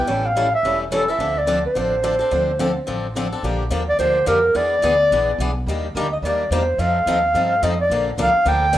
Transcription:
0.00 clarinet G5
0.07 upright bass A1, steel-string acoustic guitar E3 G3 C#4 E4 A4
0.26 clarinet F5
0.37 steel-string acoustic guitar E3 G3 C#4 E4 A4
0.54 clarinet E5
0.63 upright bass E1, steel-string acoustic guitar E3 G3 C#4 E4 A4
0.92 steel-string acoustic guitar E3 G3 C#4 E4 A4, clarinet A4
1.08 steel-string acoustic guitar C#4 E4 A4, clarinet E5
1.19 upright bass D2, steel-string acoustic guitar D3 F3 C4 D4 A4
1.38 clarinet D5
1.47 steel-string acoustic guitar D3 F3 C4 D4 A4
1.66 clarinet C5
1.75 upright bass A1, steel-string acoustic guitar D3 F3 C4 D4 A4
2.04 steel-string acoustic guitar D3 F3 C4 D4 A4
2.19 steel-string acoustic guitar C4 D4 A4
2.31 upright bass D2, steel-string acoustic guitar D3 F3 C4 D4 A4
2.59 steel-string acoustic guitar D3 F3 C4 D4 A4
2.87 upright bass A1, steel-string acoustic guitar D3 F3 C4 D4 A4
3.16 steel-string acoustic guitar D3 F3 C4 D4 A4
3.32 steel-string acoustic guitar C4 D4 A4
3.43 upright bass A#1, steel-string acoustic guitar D3 F3 A#3 D4 G4
3.70 upright bass D#2, steel-string acoustic guitar D3 F3 A#3 D4 G4
3.89 clarinet D5
3.99 upright bass D2, steel-string acoustic guitar D3 F3 A#3 D4 G4, clarinet C5
4.26 upright bass F2, steel-string acoustic guitar D3 F3 A#3 D4 G4, clarinet A#4
4.55 upright bass E2, steel-string acoustic guitar E3 B3 D4 G#4 B4, clarinet D5
4.82 upright bass D2, steel-string acoustic guitar E3 B3 D4 G#4 B4
5.11 upright bass A#1, steel-string acoustic guitar E3 B3 D4 G#4 B4
5.39 upright bass B1, steel-string acoustic guitar E3 B3 D4 G#4 B4
5.67 upright bass D#2, steel-string acoustic guitar D#3 G3 A#3 D4 G4
5.95 upright bass D2, steel-string acoustic guitar D#3 G3 A#3 D4 G4
6.12 clarinet D#5
6.22 upright bass D#2, steel-string acoustic guitar D#3 G3 A#3 D4, clarinet D5
6.26 steel-string acoustic guitar G4
6.51 upright bass E2, steel-string acoustic guitar D#3 G3 A#3 D4 G4, clarinet C5
6.78 upright bass F2, steel-string acoustic guitar F3 C4 D#4 A4, clarinet F5
7.06 upright bass D#2, steel-string acoustic guitar F3 C4 D#4 A4
7.34 upright bass G2, steel-string acoustic guitar F3 C4 D#4 A4
7.62 upright bass F2, steel-string acoustic guitar F3 C4 D#4 A4, clarinet D#5
7.81 clarinet D5
7.90 upright bass A#1, steel-string acoustic guitar D3 F3 A#3 D4 A4
8.18 upright bass C2, steel-string acoustic guitar D3 F3 A#3 D4 A4
8.22 clarinet F5
8.34 muted upright bass stroke
8.45 upright bass D2, steel-string acoustic guitar D3 F3 A#3 D4 A4, clarinet G5
8.73 upright bass A#1, steel-string acoustic guitar D3 F3 A#3 D4

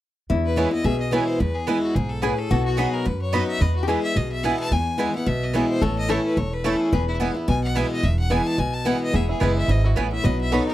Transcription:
0.30 steel-string acoustic guitar E2, upright bass E2, resonator guitar played with a steel bar E4
0.45 fiddle B4
0.56 steel-string acoustic guitar E3 G#3 B3 E4, mandolin B3 E4 B4 G#5, fiddle C#5
0.71 steel-string acoustic guitar B3 E4, fiddle D#5
0.84 upright bass B1, steel-string acoustic guitar B2, resonator guitar played with a steel bar G#4, fiddle E5
1.00 fiddle D#5
1.11 steel-string acoustic guitar E3 G#3 B3 E4, mandolin B3 E4 B4 G#5, fiddle C#5
1.27 fiddle C5
1.40 steel-string acoustic guitar E2, upright bass E2, fiddle B4
1.55 fiddle G#4
1.67 steel-string acoustic guitar E3 G#3 B3 E4, mandolin B3 E4 B4 G#5, fiddle E4
1.83 fiddle F#4
1.95 upright bass B1, steel-string acoustic guitar G#2, fiddle G#4
2.09 fiddle A4
2.22 steel-string acoustic guitar A2, mandolin B3 E4 B4 G#5, resonator guitar played with a steel bar G#4, fiddle B4
2.39 fiddle A4
2.51 upright bass B1, steel-string acoustic guitar B2, resonator guitar played with a steel bar F#4
2.66 fiddle F#4
2.77 steel-string acoustic guitar F#3 B3 D#4 F#4, mandolin B3 F#4 D#5 B5, fiddle G#4, resonator guitar played with a steel bar B4
2.93 fiddle A#4
3.06 steel-string acoustic guitar F#2, upright bass F#2, fiddle B4
3.21 fiddle C#5
3.33 steel-string acoustic guitar F#3 B3 D#4 F#4, mandolin B3 F#4 D#5 B5, fiddle D#5
3.47 fiddle E5
3.60 steel-string acoustic guitar E2, upright bass E2, resonator guitar played with a steel bar B4, fiddle D#5
3.76 fiddle F#4
3.83 resonator guitar played with a steel bar G4
3.87 steel-string acoustic guitar E3 G#3 B3 E4, mandolin B3 E4 B4 G#5, resonator guitar played with a steel bar G#4, fiddle B4
4.03 fiddle E5
4.16 upright bass B1, steel-string acoustic guitar B2, fiddle D#5
4.32 fiddle E5
4.43 steel-string acoustic guitar E3 G#3 B3 E4, mandolin B3 E4 B4 G#5, fiddle F#5
4.59 fiddle A5
4.71 upright bass E2, steel-string acoustic guitar E2, fiddle G#5
4.98 steel-string acoustic guitar E3 G#3 B3 E4, mandolin B3 E4 B4 G#5
5.14 steel-string acoustic guitar B3 E4, fiddle F#5
5.26 upright bass B1, steel-string acoustic guitar B2, fiddle E5
5.43 fiddle D#5
5.53 steel-string acoustic guitar E3 G#3 B3 E4, mandolin B3 E4 B4 G#5, fiddle C#5
5.70 fiddle C5
5.81 upright bass A1, steel-string acoustic guitar A2, resonator guitar played with a steel bar A4, fiddle C#5
5.98 fiddle D#5
6.08 steel-string acoustic guitar E3 A3 C#4 E4, mandolin A3 E4 C#5 A5, resonator guitar played with a steel bar A4, fiddle C#5
6.26 fiddle B4
6.37 upright bass E1, steel-string acoustic guitar E2, fiddle C#5
6.53 fiddle B4
6.64 steel-string acoustic guitar E3 A3 C#4 E4, mandolin A3 E4 C#5 A5, fiddle A4
6.80 fiddle G#4
6.92 upright bass E1, steel-string acoustic guitar E2, fiddle G#4, resonator guitar played with a steel bar B4
7.08 fiddle E4
7.20 steel-string acoustic guitar E3 G#3 B3 E4, mandolin B3 E4 B4 G#5
7.34 steel-string acoustic guitar B3 E4
7.48 upright bass B1, steel-string acoustic guitar B2, fiddle G#5
7.64 fiddle F#5
7.75 steel-string acoustic guitar E3 G#3 B3 E4, mandolin B3 E4 B4 G#5, fiddle E5
7.92 fiddle D#5
8.03 upright bass E1, steel-string acoustic guitar E2, fiddle E5
8.19 fiddle F#5
8.30 steel-string acoustic guitar E3 G#3 B3 E4, mandolin B3 E4 B4 G#5, fiddle G#5
8.47 fiddle A5
8.58 upright bass B1, steel-string acoustic guitar B2, fiddle G#5
8.74 fiddle A5
8.85 steel-string acoustic guitar E3 G#3 B3 E4, mandolin B3 E4 B4 G#5, fiddle F#5
9.03 fiddle D#5
9.13 upright bass E1, steel-string acoustic guitar E2, five-string banjo B3, resonator guitar played with a steel bar G#4, fiddle E5
9.29 five-string banjo E4, fiddle G#4
9.40 upright bass F#1, steel-string acoustic guitar E3 G#3 B3 E4, five-string banjo E3, mandolin B3 E4 B4 G#5, fiddle B4
9.57 five-string banjo E4, fiddle E5
9.68 upright bass G#1, steel-string acoustic guitar G#2, five-string banjo E4, fiddle D#5
9.84 five-string banjo E4, fiddle F#4
9.96 upright bass A1, steel-string acoustic guitar A2, mandolin B3 E4 B4 G#5, five-string banjo B3, fiddle B4
10.12 five-string banjo E4, fiddle E5
10.24 upright bass B1, steel-string acoustic guitar B2, five-string banjo F#3, resonator guitar played with a steel bar B4, fiddle D#5
10.41 fiddle E5
10.52 steel-string acoustic guitar F#3 B3 D#4 F#4, mandolin B3 F#4 D#5 B5, five-string banjo A4, fiddle C#5
10.67 five-string banjo D#4, fiddle A#4

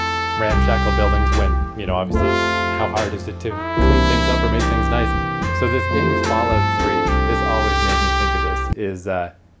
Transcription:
Already playing: upright bass F2, grand piano F3 A3 C4 E4 G4, trumpet A4
0.49 upright bass C2, trumpet G4, brush sweep, snare
1.32 snare, hi-hat pedal
1.60 upright bass F2
1.87 upright bass F#2
2.10 upright bass F2, grand piano F3 A3, brush sweep
2.15 grand piano C4 E5, trumpet F4
2.21 grand piano G4
2.96 snare, hi-hat pedal
3.51 trumpet E4
3.77 upright bass C2, grand piano E3 A#3 C4 D4, brush sweep
3.81 grand piano G4
4.59 trumpet G4, snare, hi-hat pedal
5.13 upright bass C3
5.41 upright bass F2, trumpet C5, brush sweep, snare
5.91 grand piano F3 A3
5.96 grand piano C4 E4
6.02 grand piano G4
6.23 trumpet A4, snare, hi-hat pedal
6.51 upright bass G2
6.77 upright bass E2, grand piano C4 D4 F4 A4, snare
7.05 upright bass C2, trumpet G4, brush sweep, snare
7.88 snare, hi-hat pedal

